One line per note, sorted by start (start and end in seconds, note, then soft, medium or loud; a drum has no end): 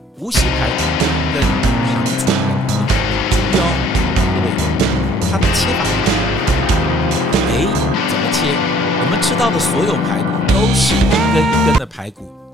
0.35 0.66 C2 medium
0.35 2.88 C3 medium
0.35 2.88 G3 medium
0.35 2.91 C4 medium
0.35 2.91 D#4 medium
0.35 kick medium
0.35 closed hi-hat medium
0.78 0.94 D#2 medium
0.78 closed hi-hat medium
1.00 1.29 D#2 medium
1.00 snare medium
1.00 closed hi-hat medium
1.42 1.57 G2 medium
1.42 kick medium
1.42 closed hi-hat medium
1.63 2.08 A#2 medium
1.63 kick medium
1.63 closed hi-hat medium
2.06 closed hi-hat medium
2.27 2.56 G2 medium
2.27 snare medium
2.27 closed hi-hat medium
2.68 2.84 G#2 medium
2.68 closed hi-hat medium
2.88 3.19 G#1 medium
2.88 5.41 G#2 medium
2.88 5.42 D#3 medium
2.88 5.42 F#3 medium
2.88 5.43 C4 medium
2.88 5.43 D#4 medium
2.88 kick medium
2.88 closed hi-hat medium
3.32 3.47 G#1 medium
3.32 kick medium
3.32 closed hi-hat medium
3.52 3.82 C2 medium
3.52 snare medium
3.52 closed hi-hat medium
3.95 4.10 D#2 medium
3.95 kick medium
3.95 closed hi-hat medium
4.16 4.46 F#2 medium
4.16 kick medium
4.16 closed hi-hat medium
4.58 4.73 D#2 medium
4.58 closed hi-hat soft
4.79 5.09 C2 medium
4.79 snare medium
4.79 closed hi-hat medium
5.22 5.37 F2 medium
5.22 closed hi-hat medium
5.41 5.72 F1 medium
5.41 7.94 F2 medium
5.41 7.95 C3 medium
5.41 7.95 F3 medium
5.41 7.96 G#3 medium
5.41 7.96 C4 medium
5.41 7.93 D#4 medium
5.41 7.93 G4 medium
5.41 7.93 G#4 medium
5.41 7.94 C5 medium
5.41 kick loud
5.41 closed hi-hat medium
5.84 5.99 G#1 medium
5.84 closed hi-hat medium
6.05 6.35 G#1 medium
6.05 snare medium
6.05 closed hi-hat medium
6.47 6.63 C2 medium
6.47 kick medium
6.47 closed hi-hat medium
6.69 7.14 D#2 medium
6.69 kick medium
6.69 closed hi-hat medium
7.11 closed hi-hat medium
7.32 7.62 C2 medium
7.32 snare medium
7.32 closed hi-hat medium
7.74 7.90 D2 medium
7.74 closed hi-hat medium
7.94 10.47 G2 medium
7.94 10.47 D3 medium
7.94 10.48 F3 medium
7.94 10.48 B3 medium
7.94 10.47 D4 medium
7.94 10.49 D4 medium
7.94 10.47 F4 medium
7.94 10.47 G4 medium
7.94 10.47 B4 medium
10.47 10.82 C2 medium
10.47 10.86 C3 medium
10.47 10.86 G3 medium
10.47 11.78 C4 medium
10.47 11.78 D#4 medium
10.47 11.78 G4 medium
10.47 11.78 A#4 medium
10.47 kick loud
10.47 crash medium
10.89 11.07 C2 medium
10.89 11.09 C3 medium
10.89 11.10 G3 medium
10.89 open hi-hat medium
11.01 kick medium
11.11 11.44 D#2 medium
11.11 11.49 C3 medium
11.11 11.49 A3 medium
11.11 11.71 A#4 medium
11.11 snare loud
11.11 open hi-hat medium
11.52 11.70 D#2 medium
11.52 11.72 C3 medium
11.52 11.73 A3 medium
11.52 open hi-hat soft
11.74 11.78 D#2 medium
11.74 11.78 C3 medium
11.74 11.78 G3 medium
11.74 kick loud
11.74 open hi-hat medium